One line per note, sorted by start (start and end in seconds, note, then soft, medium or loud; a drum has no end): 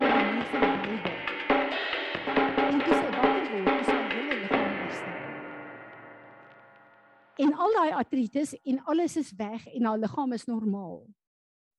0.00 1.02 G#3 medium
0.00 1.02 A3 medium
0.00 1.02 C#4 medium
0.00 snare medium
0.00 ride medium
0.09 snare medium
0.09 ride medium
0.09 shaker soft
0.14 snare medium
0.14 ride medium
0.19 ride medium
0.19 shaker soft
0.31 shaker soft
0.41 kick medium
0.41 ride medium
0.41 shaker medium
0.53 snare soft
0.53 shaker soft
0.62 snare loud
0.62 ride medium
0.62 shaker soft
0.75 kick medium
0.75 shaker soft
0.84 kick medium
0.84 ride medium
0.84 shaker medium
0.96 shaker soft
1.05 kick loud
1.05 ride medium
1.05 shaker soft
1.18 shaker soft
1.27 ride medium
1.27 shaker medium
1.40 ride soft
1.40 shaker soft
1.49 snare loud
1.49 ride medium
1.49 shaker soft
1.61 ride soft
1.61 shaker soft
1.71 open hi-hat medium
1.71 shaker medium
1.83 shaker soft
1.93 ride medium
1.93 shaker soft
2.05 shaker soft
2.14 kick medium
2.14 ride medium
2.14 shaker medium
2.27 snare soft
2.27 shaker soft
2.36 snare loud
2.36 ride medium
2.36 shaker soft
2.48 kick medium
2.48 shaker soft
2.57 snare medium
2.57 ride medium
2.57 shaker medium
2.69 kick medium
2.69 shaker soft
2.80 snare soft
2.80 ride medium
2.80 shaker soft
2.91 snare loud
2.91 ride medium
2.91 shaker soft
3.02 kick medium
3.02 shaker medium
3.13 snare soft
3.13 ride medium
3.13 shaker soft
3.23 snare loud
3.23 ride medium
3.23 shaker soft
3.35 shaker soft
3.45 shaker medium
3.57 shaker soft
3.66 snare medium
3.66 ride medium
3.66 shaker soft
3.79 ride soft
3.79 shaker soft
3.88 snare medium
3.88 ride medium
3.88 shaker medium
4.01 shaker soft
4.10 ride medium
4.10 shaker soft
4.22 shaker soft
4.31 ride medium
4.31 shaker medium
4.44 shaker soft
4.54 snare medium
4.54 floor tom medium
4.54 ride bell medium
4.54 impact medium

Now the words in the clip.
word die nier verwyder. En toe sy wakker word, toe sy hele liggaam herstel. En al daai artritis en alles is weg en haar liggaam is normaal.